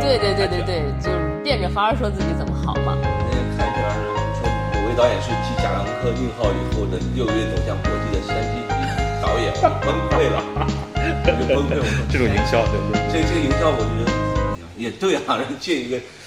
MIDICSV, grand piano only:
0, 0, Header, 1, 2, 480
1, 0, Start_track
1, 0, Key_signature, -4, "major"
1, 0, Tempo, 565931
1, 898, Time_signature, 4, 2, 24, 8
1, 12341, End_track
2, 0, Start_track
2, 0, Title_t, "Grand piano"
2, 0, Program_c, 0, 0
2, 0, Control_c, 0, 64, 127
2, 0, Note_on_c, 0, 56, 49
2, 0, Note_on_c, 0, 60, 44
2, 0, Note_on_c, 0, 63, 52
2, 0, Note_on_c, 0, 68, 61
2, 0, Note_on_c, 0, 70, 64
2, 0, Note_on_c, 0, 75, 79
2, 0, Note_on_c, 0, 77, 74
2, 0, Note_on_c, 0, 79, 77
2, 159, Note_off_c, 0, 75, 0
2, 159, Note_on_c, 0, 75, 74
2, 182, Note_on_c, 0, 67, 60
2, 860, Note_off_c, 0, 56, 0
2, 864, Note_off_c, 0, 60, 0
2, 866, Note_off_c, 0, 63, 0
2, 866, Note_off_c, 0, 67, 0
2, 872, Note_off_c, 0, 75, 0
2, 885, Note_on_c, 0, 75, 68
2, 893, Note_on_c, 0, 56, 44
2, 899, Note_on_c, 0, 61, 40
2, 905, Note_off_c, 0, 68, 0
2, 905, Note_on_c, 0, 63, 48
2, 905, Note_on_c, 0, 68, 55
2, 909, Control_c, 0, 64, 0
2, 910, Note_off_c, 0, 70, 0
2, 911, Note_off_c, 0, 79, 0
2, 915, Note_off_c, 0, 77, 0
2, 1077, Control_c, 0, 64, 127
2, 1226, Note_off_c, 0, 56, 0
2, 1229, Note_off_c, 0, 61, 0
2, 1232, Note_off_c, 0, 63, 0
2, 1338, Note_off_c, 0, 75, 0
2, 1348, Note_off_c, 0, 68, 0
2, 1859, Note_on_c, 0, 56, 41
2, 1862, Note_on_c, 0, 61, 35
2, 1866, Note_on_c, 0, 63, 46
2, 2075, Note_off_c, 0, 56, 0
2, 2076, Note_off_c, 0, 61, 0
2, 2079, Note_off_c, 0, 63, 0
2, 2333, Note_on_c, 0, 73, 73
2, 2343, Note_on_c, 0, 68, 56
2, 2388, Note_off_c, 0, 73, 0
2, 2397, Note_off_c, 0, 68, 0
2, 2568, Note_on_c, 0, 80, 75
2, 2584, Note_on_c, 0, 72, 59
2, 2814, Note_on_c, 0, 56, 46
2, 2819, Note_on_c, 0, 60, 42
2, 2824, Note_on_c, 0, 63, 47
2, 2828, Control_c, 0, 64, 0
2, 3000, Control_c, 0, 64, 127
2, 3028, Note_off_c, 0, 72, 0
2, 3033, Note_off_c, 0, 80, 0
2, 3046, Note_on_c, 0, 80, 80
2, 3063, Note_on_c, 0, 72, 62
2, 3108, Note_on_c, 0, 82, 73
2, 3121, Note_off_c, 0, 80, 0
2, 3122, Note_off_c, 0, 72, 0
2, 3146, Note_off_c, 0, 56, 0
2, 3149, Note_off_c, 0, 60, 0
2, 3151, Note_off_c, 0, 63, 0
2, 3175, Note_on_c, 0, 80, 83
2, 3183, Note_off_c, 0, 82, 0
2, 3193, Note_on_c, 0, 72, 68
2, 3469, Note_on_c, 0, 84, 63
2, 3515, Note_off_c, 0, 72, 0
2, 3522, Note_on_c, 0, 82, 86
2, 3530, Note_off_c, 0, 84, 0
2, 3539, Note_on_c, 0, 73, 66
2, 3541, Note_off_c, 0, 80, 0
2, 3753, Note_off_c, 0, 82, 0
2, 3762, Note_off_c, 0, 73, 0
2, 3766, Note_on_c, 0, 80, 83
2, 3784, Note_on_c, 0, 72, 64
2, 3993, Note_off_c, 0, 80, 0
2, 4005, Note_off_c, 0, 72, 0
2, 4005, Note_on_c, 0, 80, 77
2, 4024, Note_on_c, 0, 72, 61
2, 4245, Note_off_c, 0, 72, 0
2, 4246, Note_on_c, 0, 82, 88
2, 4259, Note_off_c, 0, 80, 0
2, 4264, Note_on_c, 0, 75, 68
2, 4484, Note_off_c, 0, 75, 0
2, 4488, Note_on_c, 0, 80, 78
2, 4500, Note_off_c, 0, 82, 0
2, 4506, Note_on_c, 0, 72, 58
2, 4543, Note_off_c, 0, 80, 0
2, 4559, Note_off_c, 0, 72, 0
2, 4727, Note_on_c, 0, 77, 76
2, 4747, Note_on_c, 0, 71, 63
2, 4749, Control_c, 0, 64, 0
2, 4874, Control_c, 0, 64, 127
2, 4966, Note_off_c, 0, 71, 0
2, 4968, Note_on_c, 0, 75, 70
2, 4980, Note_off_c, 0, 77, 0
2, 4984, Note_on_c, 0, 66, 57
2, 5455, Note_on_c, 0, 54, 49
2, 5461, Note_on_c, 0, 59, 44
2, 5466, Note_on_c, 0, 63, 50
2, 5899, Note_off_c, 0, 75, 0
2, 5907, Note_off_c, 0, 66, 0
2, 6175, Note_on_c, 0, 73, 82
2, 6189, Note_on_c, 0, 66, 62
2, 6623, Note_off_c, 0, 54, 0
2, 6623, Note_off_c, 0, 73, 0
2, 6626, Note_off_c, 0, 59, 0
2, 6628, Note_off_c, 0, 63, 0
2, 6631, Note_off_c, 0, 66, 0
2, 6652, Note_on_c, 0, 75, 84
2, 6653, Note_on_c, 0, 56, 51
2, 6659, Note_on_c, 0, 60, 43
2, 6665, Note_on_c, 0, 63, 52
2, 6667, Note_on_c, 0, 68, 65
2, 6669, Control_c, 0, 64, 0
2, 6816, Control_c, 0, 64, 127
2, 6985, Note_off_c, 0, 56, 0
2, 6989, Note_off_c, 0, 60, 0
2, 6992, Note_off_c, 0, 63, 0
2, 7011, Note_off_c, 0, 68, 0
2, 7029, Note_on_c, 0, 77, 84
2, 7041, Note_off_c, 0, 75, 0
2, 7043, Note_on_c, 0, 68, 65
2, 7352, Note_off_c, 0, 77, 0
2, 7360, Note_off_c, 0, 68, 0
2, 7374, Note_on_c, 0, 79, 89
2, 7386, Note_on_c, 0, 70, 71
2, 7606, Note_off_c, 0, 70, 0
2, 7613, Note_on_c, 0, 77, 84
2, 7623, Note_on_c, 0, 68, 65
2, 7624, Note_off_c, 0, 79, 0
2, 7839, Note_off_c, 0, 77, 0
2, 7844, Note_off_c, 0, 68, 0
2, 7857, Note_on_c, 0, 75, 81
2, 7867, Note_on_c, 0, 67, 60
2, 8310, Note_off_c, 0, 67, 0
2, 8328, Note_on_c, 0, 72, 74
2, 8341, Note_on_c, 0, 63, 57
2, 8352, Note_off_c, 0, 75, 0
2, 8563, Note_off_c, 0, 63, 0
2, 8571, Note_on_c, 0, 75, 84
2, 8572, Note_on_c, 0, 56, 44
2, 8576, Note_on_c, 0, 61, 44
2, 8581, Note_off_c, 0, 72, 0
2, 8582, Note_on_c, 0, 63, 51
2, 8583, Note_on_c, 0, 68, 63
2, 8589, Control_c, 0, 64, 0
2, 8757, Control_c, 0, 64, 127
2, 8905, Note_off_c, 0, 56, 0
2, 8907, Note_off_c, 0, 61, 0
2, 8911, Note_off_c, 0, 63, 0
2, 9261, Note_off_c, 0, 75, 0
2, 9267, Note_off_c, 0, 68, 0
2, 9288, Note_on_c, 0, 77, 75
2, 9301, Note_on_c, 0, 68, 58
2, 9516, Note_off_c, 0, 77, 0
2, 9523, Note_off_c, 0, 68, 0
2, 9534, Note_on_c, 0, 79, 70
2, 9537, Note_on_c, 0, 55, 42
2, 9542, Note_on_c, 0, 58, 43
2, 9547, Note_on_c, 0, 63, 49
2, 9548, Note_on_c, 0, 70, 55
2, 9550, Control_c, 0, 64, 0
2, 9715, Control_c, 0, 64, 127
2, 9868, Note_off_c, 0, 55, 0
2, 9871, Note_off_c, 0, 58, 0
2, 9873, Note_off_c, 0, 63, 0
2, 10222, Note_off_c, 0, 79, 0
2, 10230, Note_off_c, 0, 70, 0
2, 10489, Note_on_c, 0, 80, 100
2, 10508, Note_on_c, 0, 72, 83
2, 10509, Control_c, 0, 64, 0
2, 10681, Control_c, 0, 64, 127
2, 10940, Note_off_c, 0, 80, 0
2, 10950, Note_off_c, 0, 72, 0
2, 10971, Note_on_c, 0, 77, 94
2, 10987, Note_on_c, 0, 68, 74
2, 11214, Note_on_c, 0, 56, 57
2, 11220, Note_on_c, 0, 60, 49
2, 11226, Note_on_c, 0, 63, 60
2, 11430, Note_off_c, 0, 68, 0
2, 11455, Note_on_c, 0, 75, 89
2, 11469, Note_off_c, 0, 77, 0
2, 11469, Note_on_c, 0, 68, 71
2, 11902, Note_off_c, 0, 56, 0
2, 11903, Note_off_c, 0, 75, 0
2, 11905, Note_off_c, 0, 60, 0
2, 11908, Note_off_c, 0, 63, 0
2, 11911, Note_off_c, 0, 68, 0
2, 11934, Note_on_c, 0, 72, 93
2, 11946, Note_on_c, 0, 63, 69
2, 12166, Note_off_c, 0, 63, 0
2, 12177, Note_on_c, 0, 71, 77
2, 12184, Note_off_c, 0, 72, 0
2, 12191, Note_on_c, 0, 63, 60
2, 12341, Note_off_c, 0, 63, 0
2, 12341, Note_off_c, 0, 71, 0
2, 12341, End_track
0, 0, End_of_file